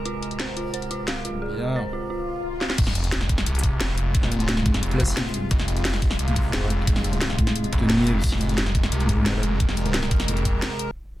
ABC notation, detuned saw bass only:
X:1
M:4/4
L:1/8
Q:1/4=176
K:Fm
V:1 name="Detuned saw bass" clef=bass
z8 | z8 | F,,,2 F,,,2 C,,2 F,,,2- | F,,,3 F,,,3 z2 |
F,,,2 F,,,2 C,,2 F,,,2- | F,,,3 z2 F,,,3 | F,,,2 F,,,2 C,,2 F,,,2- | F,,,3 F,,,3 z2 |]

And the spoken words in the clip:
Bien. Euh, Placide, il faudra que vous teniez aussi euh, tous vos malades prêts à partir.